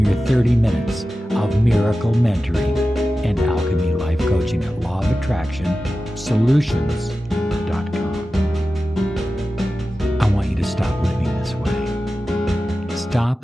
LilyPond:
<<
  \new Staff \with { instrumentName = "Nylon-string guitar" } { \time 4/4 \key c \mixolydian \tempo 4 = 145 << { <g bes e'>4 r8 <g bes e'>4. <g bes e'>8 r8 | \key f \minor <c' ees' aes'>2 <c' ees' aes'>8 <c' ees' aes'>8 <c' ees' aes'>8 r8 | <des' ges' bes'>8 <des' ges' bes'>4. <c' fis' b'>4. r8 | <f c' ees'>4. <f c' ees'>4. <f c' ees'>8 r8 |
<aes d' f'>4 r8 <aes d' f'>4. <aes d' f'>8 r8 | <g d' f'>4. <g d' f'>4. <g d' f'>8 r8 | <bes ees' ges'>4. <a ees' f'>4. <a dis' eis'>4 | <aes des' f'>4. <aes des' f'>4. <aes des' f'>8 r8 | } \\ { c2 g,2 | f2 c2 | ees2 d2 | des2 aes,2 |
bes,2 f2 | ees2 bes,2 | c2 b,2 | bes,2 f2 | } >> }
  \new Staff \with { instrumentName = "Fingered electric bass" } { \clef bass \time 4/4 \key c \mixolydian c,4 c,8 g,2 c,8 | \key f \minor f,4. c,8 c,8 c,4. | ees,4. ees,8 d,8 a,,4. | des,4. aes,,8 aes,,8 aes,,4. |
bes,,4. f,8 f,8 f,4. | ees,4. bes,,8 bes,,8 bes,,4. | c,4. ges,8 b,,8 fis,4. | bes,,4. f,8 f,8 f,4. | }
  \new DrumStaff \with { instrumentName = "Drums" } \drummode { \time 4/4 <bd sn>8 <ss sn>8 sn8 <bd sn>8 <bd ss sn>8 sn8 sn8 <bd sn>8 | <bd ss sn>8 sn8 sn8 <bd sn>8 <bd ss sn>8 sn8 <ss sn>8 <bd sn>8 | <bd sn>8 <ss sn>8 sn8 <bd sn>8 <bd ss sn>8 sn8 sn8 <bd sn>8 | <bd ss sn>8 sn8 sn8 <bd sn>8 <bd ss sn>8 sn8 <ss sn>8 <bd sn>8 |
<bd sn>8 <ss sn>8 sn8 <bd sn>8 <bd ss sn>8 sn8 sn8 <bd sn>8 | <bd ss sn>8 sn8 sn8 <bd sn>8 <bd ss sn>8 sn8 <ss sn>8 <bd sn>8 | <bd sn>8 <ss sn>8 sn8 <bd sn>8 <bd ss sn>8 sn8 sn8 <bd sn>8 | <bd ss sn>8 sn8 sn8 <bd sn>8 <bd ss sn>8 sn8 <ss sn>8 <bd sn>8 | }
>>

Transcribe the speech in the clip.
your 30 minutes of miracle mentoring and alchemy life coaching at law of attraction solutions.com. I want you to stop living this way. Stop